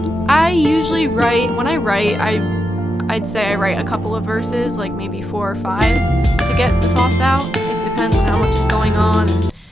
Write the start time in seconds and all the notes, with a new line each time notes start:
Already playing: F2 F3 G3 A3 E4 G4 A4 E5
0.05 E4
0.48 E5
0.65 A4
0.90 C5
1.05 A4
1.17 G2 F3 A#3 D4, high bongo
1.22 G4 A#4
1.49 high bongo
1.63 F5
2.03 F3 A#3 D4 D5
2.08 F4 A4
2.20 A#4
2.35 D4
2.78 F5
3.22 D5
3.36 A#4
3.48 F3 A#3 D4, high bongo
3.52 G4
3.79 high bongo
3.94 F5, high bongo
4.34 F3 A#3 D4 D5
4.39 A4
4.51 A#4
4.65 D4
5.09 F5
5.52 D5
5.67 A#4
5.78 F1 E3 F3 A3 E4, kick, open hi-hat, cabasa
5.82 G4 F5
5.95 high bongo, cabasa
6.09 C2
6.24 kick, open hi-hat, cabasa
6.39 D5 F5, finger snap, open hi-hat, cabasa
6.53 F1, cabasa
6.65 F2 F3 A3 E4 G4, kick
6.70 A4
6.82 E4, open hi-hat, cabasa
6.96 E4 C5, open hi-hat, cabasa
7.11 open hi-hat, high bongo, cabasa
7.40 open hi-hat, cabasa
7.54 A4 F5, finger snap, open hi-hat, cabasa
7.69 cabasa
7.83 G4
7.97 E4, open hi-hat, high bongo, cabasa
8.09 F1 F3 A3 E4, kick, open hi-hat, cabasa
8.14 G4
8.27 high bongo, cabasa
8.36 A#4
8.41 C2 A4, kick
8.55 open hi-hat, cabasa
8.70 F5, finger snap, open hi-hat, cabasa
8.84 F1, cabasa
8.96 F2 F3 A3 E4 G4
9.01 A4
9.13 E4, open hi-hat, cabasa
9.28 E4, open hi-hat, cabasa
9.42 open hi-hat, cabasa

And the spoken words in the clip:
I usually write when I write. I I'd say I write a couple of verses, like maybe four or five, to get the thoughts out. It depends on how much is going on, and